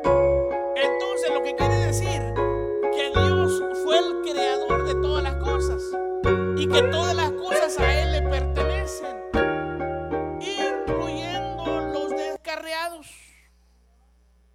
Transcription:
X:1
M:4/4
L:1/8
Q:"Swing" 1/4=78
K:F#
V:1 name="Ukulele"
z8 | z8 | [K:Gblyd] [GB] [Bd]2 [ce] [df]2 [Be]2 | [Bd]3 [=GB]4 z |]
V:2 name="Ukulele"
[EGBc] [EGc] [EGBc] [EGc] [EGc] [EGc] [EGBc] [EGc] | [FAc] [Fc] [EAc] [EFc] [FAc] [Ec] [FAc] [Fc] | [K:Gblyd] [GBd] [Gd] [GBd] G [GBd] [Gd] [GBd] [Gd] | [E=GBd] [EGd] [EGBd] [EGd] [EGBd] [EGd] [EGBd] [EGd] |]
V:3 name="Vibraphone"
c2 B2 A2 G2 | F2 E G F E F2 | [K:Gblyd] G8 | F6 =G2 |]
V:4 name="Upright bass" clef=bass
C,, z3 G,,,4 | F,, z3 C,,4 | [K:Gblyd] G,,4 D,,4 | E,,4 B,,,4 |]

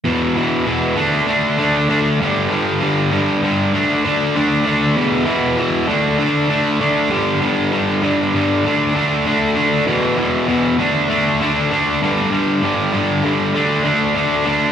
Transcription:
X:1
M:4/4
L:1/8
Q:1/4=98
K:Dlyd
V:1 name="Distorted electric guitar" clef=bass
[E,,B,,E,] [E,,B,,E,] [E,,B,,E,] [D,A,D] [D,A,D] [D,A,D] [D,A,D] [=G,,D,=G,] | [=G,,D,=G,] [G,,D,G,] [G,,D,G,] [G,,D,G,] [D,A,D] [D,A,D] [D,A,D] [D,A,D] | [E,,B,,E,] [E,,B,,E,] [E,,B,,E,] [D,A,D] [D,A,D] [D,A,D] [D,A,D] [=G,,D,=G,] | [=G,,D,=G,] [G,,D,G,] [G,,D,G,] [G,,D,G,] [D,A,D] [D,A,D] [D,A,D] [D,A,D] |
[E,,B,,E,] [E,,B,,E,] [E,,B,,E,] [D,A,D] [D,A,D] [D,A,D] [D,A,D] [=G,,D,=G,] | [=G,,D,=G,] [G,,D,G,] [G,,D,G,] [G,,D,G,] [D,A,D] [D,A,D] [D,A,D] [D,A,D] |]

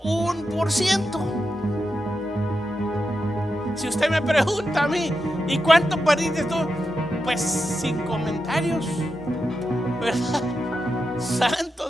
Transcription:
X:1
M:4/4
L:1/16
Q:1/4=104
K:G#dor
V:1 name="Felt piano"
z8 [Ff]8- | [Ff]4 z6 g6- | g6 z8 z2 | z2 f6 g8- |
g4 z6 [ff']6 |]
V:2 name="Analog synth pad"
[G,DGB]16- | [G,DGB]16 | [E,F,DA]16- | [E,F,DA]16 |
[F,DFB]16 |]
V:3 name="Synth pluck"
G, D z G, G B, G, G G, B, z G, D B, G, z | G, D z G, G B, G, G G, B, z G, D B, G, z | D, A, z D, D F, D, D D, F, z D, A, F, D, z | D, A, z D, D F, D, D D, F, z D, A, F, D, z |
B, F z B, B D B, B B, D z B, F D B, z |]
V:4 name="Cello section" clef=bass
G,, G,, z G,, G,, G,, G,, G,, G,, G,, z G,, G,, G,, G,, z | G,, G,, z G,, G,, G,, G,, G,, G,, G,, z G,, G,, G,, G,, z | D, D, z D, D, D, D, D, D, D, z D, D, D, D, z | D, D, z D, D, D, D, D, D, D, z D, D, D, D, z |
B,, B,, z B,, B,, B,, B,, B,, B,, B,, z B,, B,, B,, B,, z |]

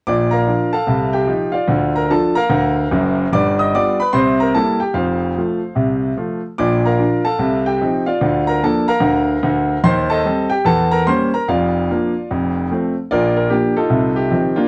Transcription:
X:1
M:4/4
L:1/8
Q:"Swing" 1/4=147
K:Bb
V:1 name="Grand piano"
[dd'] [Bfb]2 [Afa]2 [Gg]2 [Fdf]- | [Fdf] [Bb] [Aa] [Bfb]4- [Bfb] | [dd'] [ee'] [dd'] [=B=b] [cc'] [_B_b] [Aa] [Gg] | [Fcf]6 z2 |
[dd'] [Bfb]2 [Afa]2 [Gg]2 [Fdf]- | [Fdf] [Bb] [Aa] [Bfb]4- [Bfb] | [cc'] [Aea]2 [Gg] [Aa] [Bb] [cc'] [Bb] | [Fdf]6- [Fdf] z |
[FBd] B G [EFA]2 G2 [B,DF] |]
V:2 name="Grand piano" clef=bass
[B,,,B,,]2 [F,DF]2 [C,,C,]2 [F,EF]2 | [D,,D,]2 [F,DF]2 [D,,D,]2 [_G,,,_G,,]2 | [G,,,G,,]2 [G,=B,F]2 [C,,C,]2 [G,_B,=E]2 | [F,,,F,,]2 [F,A,F]2 [C,,C,]2 [F,A,F]2 |
[B,,,B,,]2 [F,DF]2 [C,,C,]2 [F,CE]2 | [D,,D,]2 [F,B,D]2 [D,,D,]2 [D,,D,]2 | [E,,E,]2 [G,C]2 [=E,,=E,]2 [G,B,^C]2 | [F,,,F,,]2 [F,B,D]2 [F,,,F,,]2 [F,A,C]2 |
[B,,,B,,]2 [F,B,D]2 [C,,C,]2 [E,F,C]2 |]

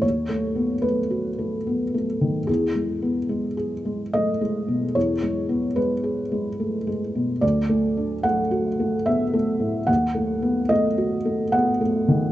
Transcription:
X:1
M:3/4
L:1/8
Q:1/4=73
K:E
V:1 name="Felt piano"
c2 B3 z | G4 d2 | c2 B3 z | =d2 f2 e2 |
f2 d2 f2 |]
V:2 name="Felt piano"
(3D,, A, B, (3A, F A, (3B, A, D, | (3E,, G, B, (3G, G G, (3A, G, B,, | (3E,, G, B, (3G, G G, (3A, G, B,, | (3=D,, A, =D (3A, F A, (3B, A, A,, |
(3D,, A, B, (3A, F A, (3B, A, D, |]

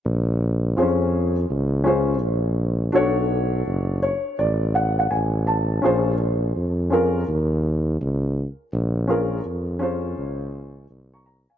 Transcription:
X:1
M:4/4
L:1/16
Q:"Swing 16ths" 1/4=83
K:Bbm
V:1 name="Upright piano"
z4 [CDFAc]2 z4 [DFAc]2 z4 | [=D^F=A^c]6 c2 =d2 ^f f _a2 =a2 | [DFAc]2 z4 [DFAB]2 z8 | z2 [DFAB]2 z2 [DFAc]6 z [bd'] b [fa] |]
V:2 name="Tuba" clef=bass
B,,,4 F,,4 D,,4 B,,,4 | =B,,,4 ^F,,,3 z =A,,,4 A,,,4 | B,,,4 F,,4 E,,4 D,,3 z | B,,,4 F,,4 D,,4 C,,3 C,, |]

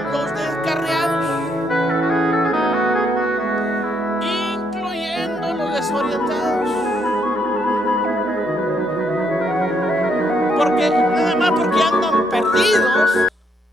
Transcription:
X:1
M:4/4
L:1/16
Q:1/4=146
K:A
V:1 name="Flute"
c2 e2 c2 e2 c2 e2 c2 e2 | [K:E] f8 f8 | e4 e8 f2 e2- | e2 f2 g2 a2 c'2 b2 f2 a2 |
g2 b2 c' b2 a b2 b2 e2 d2- | d2 c2 d2 e4 f2 c2 e2 | d2 f2 g f2 e f2 f2 z2 b2 | [K:F#m] c'2 d'2 c'3 e' f'2 g'2 f'2 g'2 |]
V:2 name="Oboe"
E2 F G F4 E6 z2 | [K:E] B2 A F G2 A G D2 F2 G2 F2 | F4 E8 z4 | G B G B G B G B A B A B A B A B |
G B G B G B G B G B G B G B G B | d B d B d B d B c ^A c A c A c A | d B d B d B d B d B d B d B d B | [K:F#m] c2 c2 c2 c2 c2 c2 c2 c2 |]
V:3 name="Clarinet"
C2 E2 C2 E2 C2 E2 C2 E2 | [K:E] C8 B,8 | B,4 B,8- B,2 z2 | B, E B, E B, E B, E D F D F D F D F |
E G E G E G E G E G E G E G E G | F D F D F D F D F E F E F E F E | F D F D F D F D F D F D F D F D | [K:F#m] F2 F2 F2 F2 F2 F2 F2 F2 |]
V:4 name="French horn" clef=bass
C,2 E,2 C,2 E,2 C,2 E,2 C,2 E,2 | [K:E] E,8 A,8 | G,4 G,8- G,2 z2 | E, G, E, G, E, G, E, G, B, A, B, A, B, A, B, A, |
B, G, B, G, B, G, B, G, B, G, B, G, B, G, B, G, | D, F, D, F, D, F, D, F, E, F, E, F, E, F, E, F, | B, F, B, F, B, F, B, F, B, F, B, F, B, F, B, F, | [K:F#m] A,2 A,2 A,2 A,2 A,2 A,2 A,2 A,2 |]
V:5 name="Bassoon" clef=bass
A,,4 A,,4 A,,4 A,,4 | [K:E] A,,8 B,,8 | E,,12- E,,2 z2 | E,,8 F,,8 |
G,,16 | B,,8 C,8 | D,16 | [K:F#m] F,,2 F,,2 F,,2 F,,2 F,,2 F,,2 F,,2 F,,2 |]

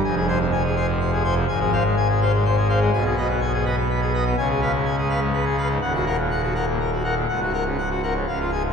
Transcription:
X:1
M:3/4
L:1/16
Q:1/4=124
K:Fdor
V:1 name="Pipe organ"
a A [ca] C, a A [ca] C, c A [ca] C, | a A [cf] A, a A [cf] A, c A [cf] A, | [K:F#] g G [Bd] B, g G [Bd] B, B G [Bd] B, | g G [Be] G,, g G [Be] G,, B G [Be] G,, |
f F [Af] A,, f F [Af] A,, A F [Af] A,, | f F [Af] C, f F [Af] C, e E [Gg] G,, |]
V:2 name="Pipe organ" clef=bass
[F,,,F,,]12 | [A,,,A,,]12 | [K:F#] [B,,,B,,]12 | [C,,C,]12 |
[D,,,D,,]12 | [C,,,C,,]8 [C,,,C,,]4 |]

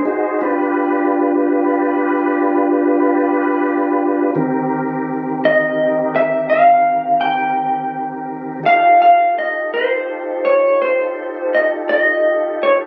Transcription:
X:1
M:12/8
L:1/8
Q:3/8=56
K:Cm
V:1 name="Clean electric guitar"
z12 | z3 e2 =e f2 g4 | f f e c2 _d c2 e e2 d |]
V:2 name="Tonewheel organ"
[E_GAc] [DF=G=B]8- [DFGB]3 | [E,CGB]12 | [EFG=A]12 |]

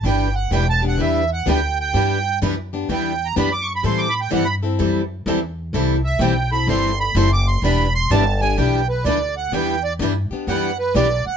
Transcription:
X:1
M:4/4
L:1/16
Q:"Swing" 1/4=127
K:Em
V:1 name="Accordion"
g2 f2 (3g2 a2 f2 e2 f2 g2 g2- | g4 z4 g3 ^a b d' ^c' b | c' d' b g f b z8 z2 | z2 e2 g2 b2 c'2 b2 (3c'2 d'2 c'2 |
b2 c'2 a2 ^g2 =g2 B2 d2 f2 | g2 d2 z4 f2 B2 d2 f2 |]
V:2 name="Steel-string acoustic guitar"
[E,G,DEB]2 z2 [E,G,DEB]2 z2 [E,G,DEB]2 z2 [E,G,DEB]2 z2 | [E,G,DEB]2 z2 [E,G,DEB]2 z2 [E,G,DEB]2 z2 [E,G,DEB]2 z2 | [E,G,CEA]2 z2 [E,G,CEA]2 z2 [E,G,CEA]2 z2 [E,G,CEA]2 z2 | [E,G,CEA]2 z2 [E,G,CEA]2 z2 [E,G,CEA]2 z2 [E,G,CEA]2 z2 |
[E,G,DEB]2 z2 [E,G,DEB]2 z2 [E,G,DEB]2 z2 [E,G,DEB]2 z2 | [E,G,DEB]2 z2 [E,G,DEB]2 z2 [E,G,DEB]2 z2 [E,G,DEB]2 z2 |]
V:3 name="Steel-string acoustic guitar"
[E,B,DG]2 z2 [E,B,DG]2 [B,DG]2 [E,B,DG]2 z2 [E,B,DG]2 z2 | [E,B,DG]2 z2 [E,B,DG]2 [B,DG]2 [E,B,DG]2 z2 [E,B,DG]2 z2 | [E,G,CEA]2 z2 [E,G,CEA]2 [CEA]2 [E,G,CEA]2 z2 [E,G,CEA]2 z2 | [E,G,CEA]2 z2 [E,G,CEA]2 [CEA]2 [E,G,CEA]2 z2 [E,G,CEA]2 z2 |
[E,B,DG]2 z2 [E,B,DG]2 [B,DG]2 [E,B,DG]2 z2 [E,B,DG]2 z2 | [E,B,DG]2 z2 [E,B,DG]2 [B,DG]2 [E,B,DG]2 z2 [E,B,DG]2 z2 |]
V:4 name="Upright bass" clef=bass
G,,,4 E,,,4 E,,4 D,,4 | G,,4 F,,4 E,,4 F,,4 | A,,4 G,,4 F,,4 E,,4 | C,,4 B,,,4 G,,,4 F,,,4 |
E,,,4 G,,,4 B,,,4 D,,4 | E,,4 G,,2 z2 F,,4 B,,,2 z2 |]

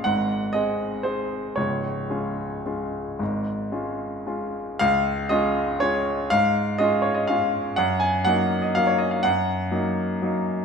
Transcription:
X:1
M:3/4
L:1/16
Q:1/4=120
K:Db
V:1 name="Grand piano"
g4 e4 c4 | d12- | d8- d2 z2 | f4 e4 d4 |
f4 e2 d e f4 | g2 a2 g3 e f d e f | g8- g2 z2 |]
V:2 name="Grand piano"
[A,,,A,,]4 [A,CA]4 [A,CA]4 | [D,,,D,,]4 [A,DF]4 [A,DF]4 | [A,,,A,,]4 [A,DF]4 [A,DF]4 | D,,4 [A,DF]4 [A,DF]4 |
A,,4 [A,DF]4 [A,DF]4 | G,,4 [G,B,E]4 [G,B,E]4 | G,,4 [G,B,E]4 [G,B,E]4 |]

